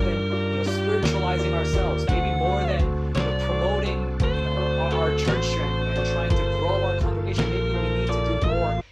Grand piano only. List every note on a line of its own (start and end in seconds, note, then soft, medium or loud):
0.00 0.22 F4 soft
0.00 0.23 G4 soft
0.00 0.23 D5 medium
0.30 0.57 F4 soft
0.30 0.58 G4 soft
0.30 0.59 D5 medium
0.67 0.93 F4 soft
0.67 0.93 G4 soft
0.67 0.94 D5 medium
1.02 1.29 F4 soft
1.02 1.29 G4 soft
1.02 1.29 D5 soft
1.37 1.64 F4 soft
1.37 1.65 G4 soft
1.37 1.65 D5 medium
1.73 2.00 F4 medium
1.73 2.00 G4 soft
1.73 2.00 D5 medium
2.09 2.35 F#4 medium
2.09 2.36 A4 soft
2.09 2.36 C5 medium
2.44 2.70 F#4 soft
2.44 2.70 A4 soft
2.44 2.71 C5 medium
2.80 3.06 F#4 soft
2.80 3.06 A4 soft
2.80 3.06 C5 medium
3.16 3.41 F#4 soft
3.16 3.41 A4 soft
3.16 3.42 C5 medium
3.49 3.76 F#4 soft
3.49 3.76 A4 soft
3.49 3.76 C5 medium
3.85 4.11 F#4 soft
3.85 4.12 A4 soft
3.85 4.12 C5 medium
4.20 4.46 F#4 soft
4.20 4.47 A4 soft
4.20 4.47 C5 medium
4.56 4.82 F#4 soft
4.56 4.82 A4 soft
4.56 4.83 D5 medium
4.91 5.17 F#4 soft
4.91 5.18 A4 soft
4.91 5.18 C5 medium
5.26 5.52 F#4 soft
5.26 5.52 A4 soft
5.26 5.53 C5 medium
5.61 5.88 F#4 soft
5.61 5.88 A4 soft
5.61 5.88 C5 medium
5.96 6.23 F#4 soft
5.96 6.23 A4 soft
5.96 6.23 D5 medium
6.30 6.57 F4 medium
6.30 6.58 A4 medium
6.30 6.58 A#4 medium
6.67 6.93 F4 soft
6.67 6.94 A4 soft
6.67 6.94 C5 medium
7.03 7.29 F4 medium
7.03 7.29 A4 medium
7.03 7.30 A#4 medium
7.38 7.64 F4 soft
7.38 7.65 A4 soft
7.38 7.65 A#4 medium
7.73 7.99 F4 soft
7.73 8.00 A4 soft
7.73 8.00 C5 medium
8.08 8.35 F4 soft
8.08 8.35 A4 soft
8.08 8.35 A#4 medium
8.44 8.70 F4 medium
8.44 8.70 A4 soft
8.44 8.71 A#4 medium
8.78 8.82 F4 soft